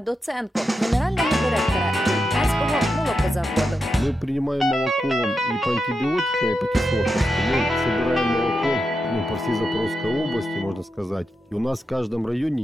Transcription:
0.55 snare
0.68 snare
0.81 snare
0.93 B1, kick, closed hi-hat
1.17 B2 D#3 A3 C#4 A4 C#5, closed hi-hat
1.31 D#2 A4 C#5, snare, closed hi-hat
1.54 B2 D#3 A3 C#4 A4, snare, closed hi-hat
1.59 C#5
1.68 F#2 G4 B4, kick, closed hi-hat
1.93 B2 D#3 A3 C#4 G4 B4, closed hi-hat
2.05 G#2 G4, snare, closed hi-hat
2.09 B4
2.30 G#1 B2 D#3 A3 B3 C#4, closed hi-hat
2.35 G#4
2.43 A1, kick, closed hi-hat
2.48 E4 G#4
2.68 A2 G3 B3 C#4, closed hi-hat
2.73 E4 G#4
2.81 A1, snare, closed hi-hat
2.86 A4
3.05 A2 G3 B3 C#4, closed hi-hat
3.18 C#2, kick, closed hi-hat
3.43 A2 G3 B3 C#4, closed hi-hat
3.56 G1, snare, closed hi-hat
3.81 A2 G3 B3 C#4, closed hi-hat
3.94 E1, kick, closed hi-hat, crash
4.61 F#5
4.73 E5
4.87 C#5
4.99 B4
5.11 E5
5.24 C#5
5.37 B4
5.50 G#4
5.63 C#5
5.77 B4
5.91 G#4
6.04 F#4
6.18 B4
6.34 B4
6.75 F1 C5, kick, snare, closed hi-hat
7.06 F3 A3 D#4 G4, snare
7.16 snare
7.21 E1 E3 G#3 D4 B4, kick, crash
7.26 F#4
7.53 D4
7.70 E4
8.16 G4
8.63 E4

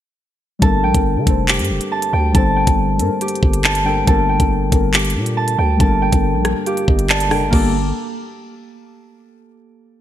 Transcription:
0.59 G1 G3 D4 A4 A5, kick, closed hi-hat
0.65 A#4
0.84 A#1 G5
0.92 G1 G3 D4 A4, kick, closed hi-hat
0.97 A#4
1.16 D3
1.24 F1 G3 D4 A4, kick, closed hi-hat
1.30 C5
1.48 G4, clap, closed hi-hat
1.54 closed hi-hat
1.59 G2, closed hi-hat
1.65 closed hi-hat
1.70 F1
1.81 closed hi-hat
1.92 A5
2.02 closed hi-hat
2.13 D2 G5
2.32 G1 G3 D4 A4 A5, kick, closed hi-hat
2.38 C5
2.56 G5
2.67 G1, kick, closed hi-hat
2.97 G2 G3 D4 A4, closed hi-hat
3.02 A#4
3.21 G4, closed hi-hat
3.28 closed hi-hat
3.35 closed hi-hat
3.43 G1, kick
3.53 closed hi-hat
3.64 A5, clap
3.75 closed hi-hat
3.83 G3 D4 A4 G5
3.89 A#4
4.04 G1 G3 D4 A4 A5, kick, closed hi-hat
4.10 A#4
4.29 G5
4.37 G1 G3 D4 A4, kick, closed hi-hat
4.43 A#4
4.69 G1 G3 D4 A4, kick, closed hi-hat
4.75 A#4
4.94 G4, clap, closed hi-hat
4.99 closed hi-hat
5.05 closed hi-hat
5.10 closed hi-hat
5.15 A#2
5.26 closed hi-hat
5.37 A5
5.48 closed hi-hat
5.59 D2 G5
5.77 G1 G3 D4 A4 A5, kick, closed hi-hat
5.83 A#4
6.02 G5
6.12 G1, kick, closed hi-hat
6.34 A#1
6.42 G3 D4 A4 G5, cross-stick, closed hi-hat
6.48 A#4
6.66 G4 F5, closed hi-hat
6.77 closed hi-hat
6.88 G1 D#5, kick
6.99 closed hi-hat
7.10 D5 A5, clap
7.20 closed hi-hat
7.28 F1 G3 D4 A4 A#4 G5, cross-stick, open hi-hat
7.34 A#4
7.42 G1
7.50 G1 G3 A#3 D4 G4 A4 A#4, kick, crash
7.55 A4

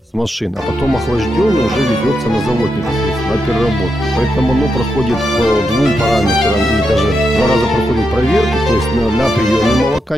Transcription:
0.56 A3 D4 F4
0.61 D2 F4 A4 A5
0.89 G4 G5
1.18 F4 A4 A5
1.32 A#4 A#5
1.46 C5 C6
1.70 G#3 B3 E4
1.75 F#4 D5 D6
1.88 C#5 C#6
2.02 B4 B5
2.31 E4 G#4 G#5
2.45 A4 A5
2.59 B4 B5
2.83 A3 E4 G4 A4 A5
2.88 C#2
3.15 G4 G5
3.44 F4 F5
3.72 E4 E5
4.01 E4 G4 G5
4.15 A#4 A#5
4.29 A4 A5
4.58 G4 G5
4.72 A#4 A#5
4.85 A4 A5
5.10 A3 D4 F4
5.14 D2 F4 D5 D6
5.42 C5 C6
5.70 F4 D5 D6
5.85 E5 E6
5.99 F5 F6
6.23 A3 C#4 G4
6.27 G4 G5 G6
6.42 F5 F6
6.54 E5 E6
6.83 A4 C#5 C#6
6.98 D5 D6
7.11 E5 E6
7.36 A3 D4 F4
7.40 F4 A#4 A#5
7.68 A4 A5
7.97 G4 G5
8.24 F4 F5
8.52 A4 A5
8.66 C5 C6
8.81 A#4 A#5
9.09 F4 A4 A5
9.22 D5 D6
9.37 C5 C6
9.61 A3 B3 F4 D6
9.65 D2 A4 D5
9.79 B4 B5
9.93 D2 A4 C5 C6

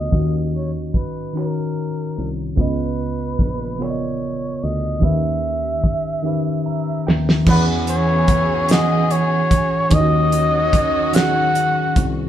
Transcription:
Already playing: C#3 B3 F4 A#4 D#5
0.11 D#2 D#3 C#4 F#4, kick, closed hi-hat
0.16 D#5
0.53 C#5, closed hi-hat
0.94 B4, kick, closed hi-hat
1.33 D#3 C#4 F#4 A#4, finger snap, closed hi-hat
1.39 C#5
1.76 closed hi-hat
2.17 C2, closed hi-hat
2.56 C#2 C#3 B3 F4, kick, closed hi-hat
2.60 B4 D#5
2.98 closed hi-hat
3.39 A#1, kick, closed hi-hat
3.78 C#3 B3 F4 A#4 C#5, closed hi-hat
3.82 D5, finger snap
3.90 D#5
4.21 closed hi-hat
4.62 D2 D#5, closed hi-hat
5.00 D#2 D#3 C#4 G4, kick, closed hi-hat
5.04 B4 E5
5.43 closed hi-hat
5.84 muted fretless electric bass stroke, kick, closed hi-hat
6.23 D#3 C#4 G4 B4
6.28 E5
6.66 A#5
7.07 D#2 G5, snare
7.29 snare
7.45 E2 C#3 E3 B3 C#4 E4 F#4 G#4 B4, kick, crash
7.50 F#5
7.87 C#5, closed hi-hat
8.28 kick, closed hi-hat
8.68 E3 C#4 G#4 D#5, snare, closed hi-hat
8.73 F#5
9.10 C#5, closed hi-hat
9.51 D2, kick, closed hi-hat
9.90 D#2 D#3 F#3 C#4 E4 F#4 D#5, kick, closed hi-hat
9.96 D#5
10.00 F#4
10.32 closed hi-hat
10.73 kick, closed hi-hat
11.12 D#3 C#4 F#4 F#5, snare, closed hi-hat
11.18 G#4
11.55 closed hi-hat
11.96 C2, kick, closed hi-hat

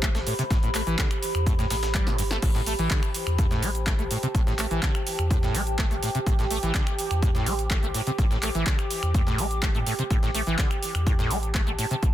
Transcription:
Already playing: A1 G4 C5 B5
0.03 A3, kick, clap, closed hi-hat, cabasa
0.15 A1 A3, snare, closed hi-hat, cabasa
0.27 A2, closed hi-hat, open hi-hat, cabasa
0.39 C3, closed hi-hat, cabasa
0.50 A1 A2, kick, snare, closed hi-hat, cabasa
0.63 A2, closed hi-hat, cabasa
0.74 A3, clap, closed hi-hat, open hi-hat, cabasa
0.87 A1 E3, closed hi-hat, cabasa
0.98 D3, kick, snare, clap, closed hi-hat, cabasa
1.11 finger snap, closed hi-hat, cabasa
1.23 closed hi-hat, open hi-hat, cabasa
1.35 E2, finger snap, closed hi-hat, cabasa
1.46 A2, kick, closed hi-hat, cabasa
1.59 A2, snare, closed hi-hat, cabasa
1.70 A1 A2, snare, closed hi-hat, open hi-hat, cabasa
1.83 snare, closed hi-hat, cabasa
1.94 G3, kick, snare, clap, closed hi-hat, cabasa
2.07 G1 A2, snare, closed hi-hat, cabasa
2.18 G2, closed hi-hat, open hi-hat, cabasa
2.31 A3, snare, closed hi-hat, cabasa
2.42 A1 A2 G4, kick, closed hi-hat, crash, cabasa
2.55 A2, snare, closed hi-hat, cabasa
2.66 A3, closed hi-hat, open hi-hat, cabasa
2.79 A1 E3, closed hi-hat, cabasa
2.90 D3, kick, snare, clap, closed hi-hat, cabasa
3.03 finger snap, closed hi-hat, cabasa
3.14 closed hi-hat, open hi-hat, cabasa
3.27 E2, finger snap, closed hi-hat, cabasa
3.38 A2, kick, closed hi-hat, cabasa
3.46 A5
3.51 A2, snare, closed hi-hat, cabasa
3.63 A1 A3, closed hi-hat, open hi-hat, cabasa
3.75 closed hi-hat, cabasa
3.87 A3, kick, snare, clap, closed hi-hat, cabasa
3.99 A1 A3, closed hi-hat, cabasa
4.11 A2, closed hi-hat, open hi-hat, cabasa
4.23 C3, closed hi-hat, cabasa
4.35 A1 A2, kick, closed hi-hat, cabasa
4.47 A2, snare, closed hi-hat, cabasa
4.59 A3, clap, closed hi-hat, open hi-hat, cabasa
4.71 A1 E3, closed hi-hat, cabasa
4.83 D3, kick, snare, clap, closed hi-hat, cabasa
4.95 finger snap, closed hi-hat, cabasa
5.07 closed hi-hat, open hi-hat, cabasa
5.19 E2, finger snap, cabasa
5.31 A2, kick, closed hi-hat, cabasa
5.43 A2, snare, closed hi-hat, cabasa
5.55 A1 A3, closed hi-hat, open hi-hat, cabasa
5.67 closed hi-hat, cabasa
5.79 A3, kick, snare, clap, closed hi-hat, cabasa
5.91 A1 A3, closed hi-hat, cabasa
6.03 A2, closed hi-hat, open hi-hat, cabasa
6.15 C3, closed hi-hat, cabasa
6.26 A1 A2, kick, closed hi-hat, cabasa
6.39 A2, snare, closed hi-hat, cabasa
6.51 A3, closed hi-hat, open hi-hat, cabasa
6.63 A1 E3, closed hi-hat, cabasa
6.75 D3, kick, snare, clap, closed hi-hat, cabasa
6.87 finger snap, closed hi-hat, cabasa
6.98 closed hi-hat, open hi-hat, cabasa
7.11 E2, finger snap, closed hi-hat, cabasa
7.22 A2, kick, closed hi-hat, cabasa
7.30 D6
7.35 A2, snare, closed hi-hat, cabasa
7.46 A1 A3, closed hi-hat, open hi-hat, cabasa
7.59 closed hi-hat, cabasa
7.70 A3, kick, snare, clap, closed hi-hat, cabasa
7.83 A1 A3, closed hi-hat, cabasa
7.94 A2, closed hi-hat, open hi-hat, cabasa
8.07 C3, closed hi-hat, cabasa
8.18 A1 A2, kick, closed hi-hat, cabasa
8.31 A2, snare, closed hi-hat, cabasa
8.42 A3, clap, closed hi-hat, open hi-hat, cabasa
8.55 A1 E3, closed hi-hat, cabasa
8.66 D3, kick, snare, clap, closed hi-hat, cabasa
8.79 finger snap, closed hi-hat, cabasa
8.90 closed hi-hat, open hi-hat, cabasa
9.03 E2, finger snap, closed hi-hat, cabasa
9.14 A2, kick, closed hi-hat, cabasa
9.27 A2, snare, closed hi-hat, cabasa
9.38 A1 A3, closed hi-hat, open hi-hat, cabasa
9.51 closed hi-hat, cabasa
9.62 A3, kick, snare, clap, closed hi-hat, cabasa
9.75 A2 A3, closed hi-hat, cabasa
9.87 A2, closed hi-hat, open hi-hat, cabasa
9.99 C3, closed hi-hat, cabasa
10.11 A1 A2, kick, closed hi-hat, cabasa
10.23 A2, snare, closed hi-hat, cabasa
10.35 A3, closed hi-hat, open hi-hat, cabasa
10.47 A1 E3, closed hi-hat, cabasa
10.58 D3, kick, snare, clap, closed hi-hat, cabasa
10.71 finger snap, closed hi-hat, cabasa
10.83 closed hi-hat, open hi-hat, cabasa
10.95 E2, finger snap, closed hi-hat, cabasa
11.07 A2, kick, closed hi-hat, cabasa
11.14 A5
11.19 A2, snare, closed hi-hat, cabasa
11.31 A1 A3, closed hi-hat, open hi-hat, cabasa
11.43 closed hi-hat, cabasa
11.55 A3, kick, snare, clap, closed hi-hat, cabasa
11.67 A1 A3, closed hi-hat, cabasa
11.79 A2, closed hi-hat, open hi-hat, cabasa
11.91 C3, closed hi-hat, cabasa
12.03 A1, kick, closed hi-hat, cabasa

